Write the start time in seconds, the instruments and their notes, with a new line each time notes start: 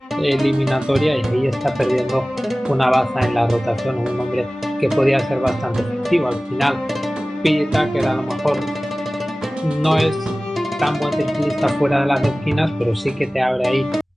Already playing: cello C4, oud C4
0.11 cello D4, oud D4
0.32 oud F4
0.39 cello D#4, oud D#4, riq, darbuka tek, frame drum
0.46 cello D4
0.53 cello D#4, riq, darbuka ka
0.67 oud D4, riq, darbuka tek
0.81 riq, darbuka ka
0.94 duduk G3, cello C4, oud C4, riq, frame drum, darbuka dum
1.24 cello B3, oud B3, riq, darbuka dum, frame drum
1.45 cello D#4
1.52 cello D4, oud D4, riq, darbuka ka
1.61 oud D4
1.68 oud D4
1.75 oud D4
1.80 oud D4, riq, darbuka tek, frame drum
1.90 oud D4
1.96 oud D4, riq
2.08 cello C4, oud C4
2.37 cello B3, oud B3, riq, darbuka ka
2.44 oud G#3
2.50 cello B3, oud B3
2.65 riq, darbuka tek, frame drum
2.80 darbuka ka
2.93 oud C4
3.08 darbuka ka
3.21 cello D4, oud D4, riq, darbuka dum, frame drum
3.50 cello C4, oud C4, riq, darbuka dum
3.77 cello D4, oud D4, riq
4.06 riq, frame drum
4.20 riq
4.34 darbuka ka
4.63 oud D4, riq
4.90 cello D#4, oud D#4, riq, darbuka tek, frame drum
5.05 darbuka ka
5.17 cello D4, oud D4
5.46 duduk G3, cello C4, oud C4, riq, darbuka dum, frame drum
5.74 cello B3, oud B3, riq, darbuka dum, frame drum
6.03 cello D4, oud D4, riq, darbuka ka
6.31 riq, frame drum
6.45 cello D4, riq
6.61 cello C4, oud C4
6.88 cello D4, oud D4
6.95 oud C4
7.03 oud D4, cello D4
7.16 riq, darbuka tek, frame drum
7.31 darbuka ka
7.46 cello D#4, oud D#4
7.59 darbuka ka
7.72 cello F4, oud F4, riq, darbuka dum, frame drum
8.00 cello D#4, oud D#4, riq, darbuka dum, frame drum
8.29 cello D4, oud D4, riq, darbuka ka
8.39 oud D4
8.47 oud D4
8.54 oud D4, frame drum
8.58 oud D4, darbuka tek
8.67 oud D4, riq
8.72 oud D4, darbuka ka
8.83 oud D4, riq
8.91 oud D4
8.98 oud D4
9.06 oud D4
9.14 oud D4
9.20 oud D4
9.28 oud D4
9.41 cello C4, oud C4, riq, darbuka tek, frame drum
9.49 cello B3
9.56 cello C4, riq, darbuka ka
9.71 riq
9.84 cello F4, riq, darbuka ka
9.91 oud G#4
9.97 duduk G3, cello G4, oud G4, riq, frame drum, darbuka dum
10.26 riq, frame drum, darbuka dum
10.40 cello G4
10.55 cello F4, oud F4, riq, darbuka ka
10.65 oud F4
10.72 oud F4
10.79 oud F4, riq, darbuka tek, frame drum
10.87 oud F4
10.95 oud F4, riq
11.02 oud F4
11.11 cello D#4, oud D#4, darbuka ka
11.20 oud D#4
11.28 oud D#4
11.35 oud D#4
11.40 oud D#4, riq
11.50 oud D#4
11.58 oud D#4
11.67 cello D4, oud D4, riq, darbuka tek, frame drum
11.81 darbuka ka
12.10 darbuka ka
12.16 oud D#4, cello D#4
12.23 oud D4, cello D4, riq, frame drum, darbuka dum
12.51 frame drum, darbuka dum
12.81 riq, darbuka ka
13.08 riq, frame drum
13.23 riq
13.37 darbuka ka
13.64 oud D4, cello D4, riq
13.92 cello D#4, oud D#4, riq, darbuka tek, frame drum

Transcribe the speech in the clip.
eliminatoria y ahí está perdiendo una baza en la rotación o un hombre que podía ser bastante efectivo. Al final, PJ Tucker a lo mejor no es tan buen triplista fuera de las esquinas, pero sí que te abre ahí